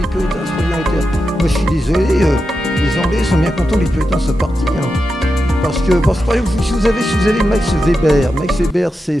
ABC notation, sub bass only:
X:1
M:4/4
L:1/16
Q:"Swing 16ths" 1/4=110
K:Eb
V:1 name="Sub bass" clef=bass
D,,,3 z3 G,,,3 z A,,,3 F,,, C,,2- | C,,2 z4 B,,,2 C,, z B,,, B,,, G,,,2 F,,,2 | B,,,3 z3 C,,3 z F,,,3 B,,,2 B,,, | E,,,3 z3 F,,,2 E,,,3 E,,, z2 D,,,2 |]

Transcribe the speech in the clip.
les puritains sont partis en Angleterre. Moi, je suis désolé, euh, les Anglais sont bien contents que les puritains soient partis. Hein. Parce que, parce que si, vous avez, si vous avez Max Weber, Max Weber c'est